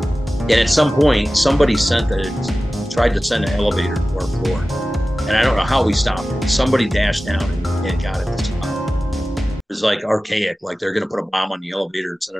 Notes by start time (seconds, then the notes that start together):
Already playing: F3 C4 D#4 G#4
0.03 F2, kick, closed hi-hat
0.15 closed hi-hat
0.27 kick, open hi-hat
0.40 A#2, closed hi-hat
0.52 kick, snare, closed hi-hat
0.65 F2, closed hi-hat
0.75 C#3 F3 C#4 D#4 C5, open hi-hat
0.89 closed hi-hat
1.01 kick, closed hi-hat
1.14 closed hi-hat
1.25 C#2, snare, open hi-hat
1.39 G#1, closed hi-hat
1.50 G#1, kick, snare, closed hi-hat
1.63 closed hi-hat
1.75 G#1, open hi-hat, high woodblock
1.87 F2, closed hi-hat
1.98 G#1 F3 A#3 C4 G#4, kick, closed hi-hat
2.12 closed hi-hat
2.24 snare, open hi-hat
2.37 C2, closed hi-hat
2.48 kick, snare, closed hi-hat
2.61 G#1, closed hi-hat
2.73 G#2, open hi-hat
2.86 closed hi-hat
2.98 G#1, kick, closed hi-hat
3.10 G#1, closed hi-hat
3.22 open hi-hat
3.35 D#2, closed hi-hat
3.47 kick, snare, closed hi-hat
3.59 closed hi-hat
3.70 F2 F3 C4 D#4 G#4, open hi-hat, high woodblock
3.84 closed hi-hat
3.96 F2, kick, closed hi-hat
4.09 closed hi-hat
4.20 kick, open hi-hat
4.33 A#2, closed hi-hat
4.45 kick, snare, closed hi-hat
4.58 F2, closed hi-hat
4.69 C#3 F3 C#4 D#4 C5, open hi-hat
4.82 closed hi-hat
4.94 kick, closed hi-hat
5.07 closed hi-hat
5.18 C#2, snare, open hi-hat, high woodblock
5.31 G#1, closed hi-hat
5.43 G#1, kick, snare, closed hi-hat
5.56 closed hi-hat
5.68 G#1, open hi-hat, high woodblock
5.81 F2, closed hi-hat
5.92 G#1 F3 A#3 C4 G#4, kick, closed hi-hat
6.06 closed hi-hat
6.17 snare, open hi-hat
6.30 C2, closed hi-hat
6.42 kick, snare, closed hi-hat
6.54 G#1, closed hi-hat
6.66 G#2, open hi-hat
6.79 closed hi-hat
6.91 G#1, kick, closed hi-hat
7.04 G#1, closed hi-hat
7.16 open hi-hat
7.28 D#2, closed hi-hat
7.40 kick, snare, closed hi-hat
7.53 closed hi-hat
7.64 F2 F3 C4 D#4 G#4, open hi-hat, high woodblock
7.78 closed hi-hat
7.89 F2, kick, closed hi-hat
8.02 closed hi-hat
8.14 kick, open hi-hat
8.27 A#2, closed hi-hat
8.39 kick, snare, closed hi-hat
8.51 F2, closed hi-hat
8.63 C#3 F3 C#4 D#4 C5, open hi-hat
8.76 closed hi-hat
8.88 kick, closed hi-hat
9.01 closed hi-hat
9.12 C#2, snare, open hi-hat
9.25 G#1, closed hi-hat
9.37 G#1, kick, snare, closed hi-hat
9.50 closed hi-hat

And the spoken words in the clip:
and at some point somebody sent a tried to send an elevator to our floor. And I don't know how we stopped it. Somebody dashed down and, and got it to stop it. Was like archaic, like they're going to put a bomb on the elevator and send